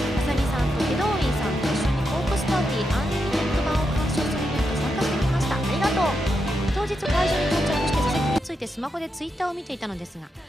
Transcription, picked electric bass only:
Already playing: G1
0.17 D1
0.38 D1
0.59 D1
0.80 D1
1.00 D1
1.22 D2
1.64 D2
1.85 C2
2.07 C2
2.48 C2
2.69 C2
2.90 G1
3.12 G1
3.33 G1
3.54 D1
3.75 D1
3.96 D1
4.18 D1
4.38 D1
4.59 D2
5.00 D2
5.22 C2
5.42 C2
5.85 C2
6.05 F#1
6.27 G1
6.48 B1
7.10 G1
7.31 G1
7.53 G1
7.74 G1
7.93 G1
8.15 D2

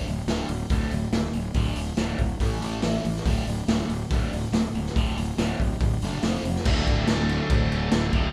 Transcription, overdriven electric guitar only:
0.06 D2 A2
0.28 D2 A2 D3
0.49 D2 A2
0.70 D2 A2 D3
0.92 D2 A2
1.14 D2 A2
1.33 D2 A2
1.56 D2 A2 D3
1.77 D2 A2
1.97 D2 A2 D3
2.19 D2 A2
2.41 A2 E3 A3
2.61 A2 E3 A3
2.82 A2 E3 A3
3.04 A2 E3
3.25 D2 A2 D3
3.46 D2 A2
3.67 D2 A2 D3
3.91 D2 A2
4.11 D2 A2 D3
4.32 D2 A2
4.52 D2 A2
4.75 D2 A2
4.95 D2 A2 D3
5.17 D2 A2
5.38 D2 A2 D3
5.60 D2 A2
5.82 D2 A2
6.02 D2 A2 D3
6.23 F2 C3 F3
6.45 F2 C3
6.65 D2 A2 D3
8.13 A2 D3
8.17 D2

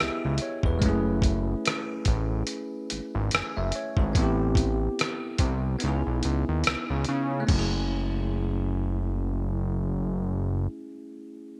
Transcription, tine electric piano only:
Already playing: B3 E4 G4 G#4 D#5
0.00 E5
0.42 C#5
0.66 B4
0.79 G#3 C#4
0.85 A3 E4 G#4
3.34 G#5
3.57 E5
3.75 C#5
3.99 A4
4.13 B3 C4
4.19 E4 G4
5.78 B3 D#4
5.85 E4 G#4
7.40 A3
7.47 C#4
7.53 E4
7.59 G#4

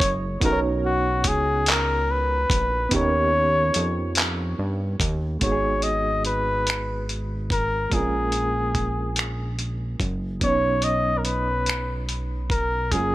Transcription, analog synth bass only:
0.00 F#1
0.42 B1
1.25 C#2
2.50 A#1
2.92 D#2
3.76 F2
4.59 G2
5.00 D#2
5.42 G#1
7.92 A#1
10.00 F#1
10.42 B1
12.92 F#1

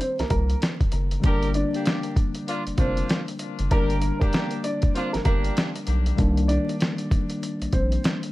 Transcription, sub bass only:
0.19 C2
0.31 C2
0.93 F#1
1.24 G1
2.67 F1
2.78 F1
3.59 F#1
3.71 G1
5.14 G1
5.25 G1
5.88 B1
6.19 C2
7.61 A#1
7.73 A#1

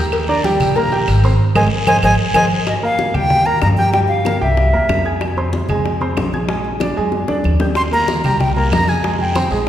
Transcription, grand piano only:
Already playing: G4 G5
0.00 G6
0.29 D4 D5 D6
0.45 G3 G4 G5
0.77 A#3 A#4 A#5
0.92 G4 G5 G6
1.25 C4 C5 C6
1.55 G#4 C5 D#5
1.88 G#4 C5 D#5
2.04 G#4 C5 D#5
2.36 G#4 C5 D#5
2.83 A#3 A#4 A#5
3.14 G3 G4 G5
3.47 A#3 A#4 A#5
3.78 G4 G5 G6
3.94 G3 G4 G5
4.26 A#3 A#4 A#5
4.41 G3 G4 G5
4.73 A#3 A#4 A#5
5.05 G#4 G#5 G#6
5.37 C4 C5 C6
5.69 G#3 G#4 G#5
6.01 C4 C5 C6
6.33 G#4 G#5 G#6
6.49 G#3 G#4 G#5
6.81 D4 D5 D6
6.97 G#3 G#4 G#5
7.28 D4 D5 D6
7.60 G4 G5 G6
7.92 A#3 A#4 A#5
8.24 G3 G4 G5
8.57 A#3 A#4 A#5
8.88 G#4 G#5 G#6
9.04 G#3 G#4 G#5
9.35 C4 C5 C6
9.51 G#3 G#4 G#5

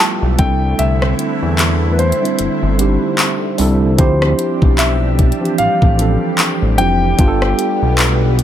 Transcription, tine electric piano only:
Already playing: G3 B3 E4 F4 G4 A4
0.38 G3 C4 D4 E4 A4
2.21 G3 C4 D4 E4 C5
2.78 G3 C4 D4 D#4 G4
2.87 E4
3.58 G3 C4 D4 E4 A4
3.98 F3 C4 D4 E4 G4
5.41 E3 F3 C4 D4 G4
5.98 E3 F3 C4 D4 A4
6.78 F3 C4 D4 E4 G4
7.18 G3 B3 D4 F4 G4
7.28 A4

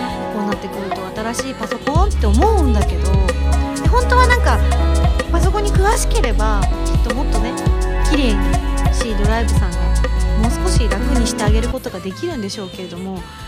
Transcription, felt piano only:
Already playing: B4 D#5
2.42 G#4
4.33 B4
4.80 E4
6.71 E4
7.66 F#4
8.15 C#4
10.51 E4
10.99 B3

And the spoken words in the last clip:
こうなってくると新しいパソコンって思うんだけど本当はなんかパソコンに詳しければきっともっとね綺麗に C ドライブさんを もう少し楽にしてあげることができるんでしょうけれども